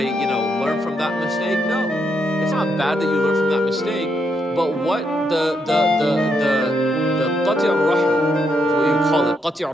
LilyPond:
<<
  \new Staff \with { instrumentName = "Recorder" } { \time 6/8 \key f \mixolydian \tempo 4. = 64 g''4 ees''8 d''4. | ees''4 c''8 bes'4. | a'4. r4. | f''8. ees''16 d''8 c''4. |
bes'4~ bes'16 c''16 bes'4. | }
  \new Staff \with { instrumentName = "Viola" } { \time 6/8 \key f \mixolydian bes4. bes8. a8. | g4. g4. | c'4. c'8 d'8 ees'8 | a4. c'4. |
d'4. d'4. | }
  \new Staff \with { instrumentName = "Trombone" } { \clef bass \time 6/8 \key f \mixolydian g4. f4. | ees4. g4. | f2~ f8 r8 | f8 ees8 d8 c8 ees8 f8 |
g8 f8 ees8 d8 ees8 f8 | }
>>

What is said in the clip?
you know, learn from that mistake? No. It's not bad that you learn from that mistake, but what the the the the the qati' rahim is what you call it, qati'